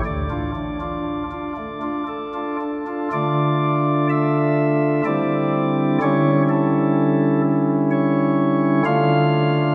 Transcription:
0.05 D2 D3 D5
0.30 D4 F4
0.55 D4
0.81 D4 F4
1.31 D4 F4
1.57 A3
1.82 D4 F4
2.08 A4
2.34 D4 F4
2.61 D4
2.87 D4 F4
3.12 D3 A3 D4 F4 D5
4.09 E5
5.05 D3 G3 C4 E4 D5
6.02 D3 G3 C#4 E4 C#5
6.49 A4
7.91 C#5
8.85 D3 A3 D4 F4 F5

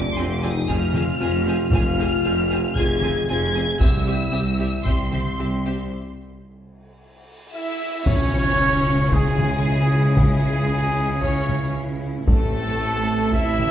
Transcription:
Already playing: F1 F2 D4 D6
0.15 F1 F2 C4 F4 G#4 G#5 C6
0.33 D4 D6
0.43 C4 F4 G#4 G#5
0.51 D#4 D#6
0.66 F1 F2 C4 F4 G#4 G#5 F6, taiko
0.94 C4 F4 G#4 G#5, taiko mid
1.19 F1 F2 C4 F4 G#4 G#5
1.45 C4 F4 G#4 G#5
1.71 F1 F2 C4 F4 G#4 G#5 F6, taiko
1.98 C4 F4 G#4 G#5
2.23 F1 F2 C4 F4 G#4 G#5
2.51 C4 F4 G#4 G#5
2.75 F1 F2 C4 F4 G#4 G#5 G#6, taiko
3.02 C4 F4 G#4 G#5, taiko mid
3.27 F1 F2 C4 F4 G#4 G#5 G#6
3.54 C4 F4 G#4 G#5
3.80 C2 C4 E4 G4 E5 E6, taiko
4.07 C4 G4 E5
4.31 C2 C4 G4 E5
4.59 C4 G4 E5
4.84 C2 C4 G4 E5 C6, taiko
5.12 C4 G4 E5, taiko mid
5.37 C2 C4 G4 E5
5.66 C4 G4 E5
5.92 cymbal swell
7.51 E4 E5
8.05 C#2 C#3 C#4 E4 C#5, taiko, tam-tam, sub drop
9.12 G#3 G#4, taiko
9.38 taiko mid
10.16 G#3 G#4, taiko
11.20 C#4 C#5, taiko
11.49 taiko mid
12.27 A1 A2 A3 C4 E4 A4, taiko
13.32 E4 E5, taiko
13.59 taiko mid

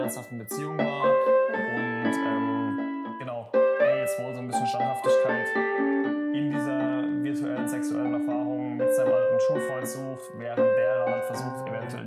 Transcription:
0.03 A2 E5
0.51 G4
0.79 A2 E5
1.04 C5
1.26 C5
1.53 A2 A4
1.77 E4
2.02 C#4 E4
2.29 A2
2.78 E5
3.05 A2
3.53 G4 C5
3.79 A2 E5
4.53 A2 G5
4.80 E5
5.04 G4 C5
5.29 A2 A4
5.55 G4
5.78 C#4
6.04 D3 D4
6.53 D4
6.80 D3
7.56 D3 D4
8.05 F#5
8.30 D3
8.79 C5
9.06 D3 C5
9.55 F#4
9.82 D3
10.57 D3 C5
11.07 F#5
11.33 C3
11.81 B2

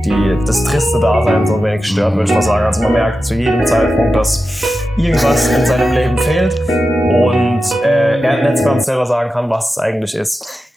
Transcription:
0.10 G#1 F#3 B3 D#4
0.49 B1
0.55 G#4
0.77 A#4
0.87 D#2
1.14 F#4
1.26 G2 D#3 G3 C#4 F#4
1.63 G#2
2.03 F#2
2.29 A#3 B3 D#4 F#4 G#4
2.41 D#2 G#4
2.80 B1 A#3 B3 D#4 F#4 B4
3.19 C#2
3.45 C#2 F#4
3.59 A#1 B3 C#4 D#4 E4 G#4
3.71 G#1
3.84 E1
3.97 G#1
4.36 F#1
4.61 F#1 B4
4.74 G#1
4.79 C#5
5.12 A#1 A#3 B3 D#4 F#4 G#4
5.52 B1
5.79 F#4
5.90 C#2
6.17 B4
6.29 D#2
6.68 E2 A#3 B3 D#4 F#4 G#4
7.06 F#2
7.33 F#4
7.45 G#2
7.70 G#2 B4
7.84 C#3
8.22 B2 B3 C#4 D#4 E4 G#4
8.61 G#2

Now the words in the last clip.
die, das triste Dasein so ein wenig stört, mhm. würde ich mal sagen. Also man merkt zu jedem Zeitpunkt, dass irgendwas in seinem Leben fehlt und äh, er nicht ganz selber sagen kann, was es eigentlich ist.